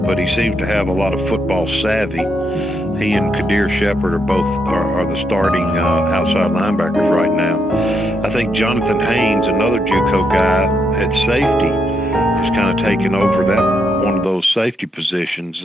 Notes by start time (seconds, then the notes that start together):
0.04 C#2 D#5
0.41 E3
0.75 C#4
1.08 G#4 C#5
1.45 E4
1.83 G#4
2.18 C#4 F#4 C#5 F#5
2.55 E3
2.85 G#2
3.12 C#2 G#4 E5 G#5
3.92 G#3
4.30 B4 B5
4.67 C#4 E4 C#5 G#5 C#6
5.40 E2
5.44 D#5 D#6
5.83 C#5 G#5 C#6
6.22 G#3
6.94 C#4 D#4 E4 G#4 D#5
7.70 A1 E4 C#5 E5
8.46 A3
8.81 G#4 G#5
9.18 C#4 E4 A4 E5 A5
9.91 C#2 B4 B5
10.30 A4 E5 A5
10.69 A3
11.42 C#4 E4 G#4 E5 G#5
12.13 A#1 A#4 G5 A#5
12.86 G3
13.21 C#5 C#6
13.57 C#4 G4 D#5 D#6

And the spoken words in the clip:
But he seems to have a lot of football savvy. He and Kadir Shepard are both are, are the starting uh, outside linebackers right now. I think Jonathan Haynes, another JUCO guy at safety, is kind of taken over that one of those safety positions.